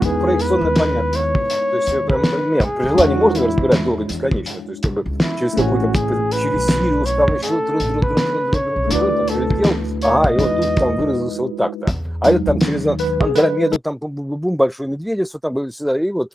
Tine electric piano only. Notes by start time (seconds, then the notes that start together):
Already playing: G#3
0.00 B3 D#4 E4
0.05 B4
2.94 G#3 D4 E4
3.00 F#4 C#5
5.53 A3 C#4 E4
5.59 C#5 G#5
8.87 A3 D4
8.91 E4 F#4 B4
10.36 G#3 D#4 E4
10.41 F#4 B4
12.24 F#3 G#3 D#4
13.00 B4
13.22 G#4
13.35 B4
13.71 F#3 G#3 D#4 A4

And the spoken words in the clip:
проекционно понятная. То есть прям мем, при желании можно разбирать долго, бесконечно. То есть как бы через какую-то, через Сириус, там еще трун трун трун трун трун трун трун трун там прилетел, ага, и вот тут там выразился вот так-то. А это там через Андромеду, там бум, бум, бум большую медведицу, там сюда, и вот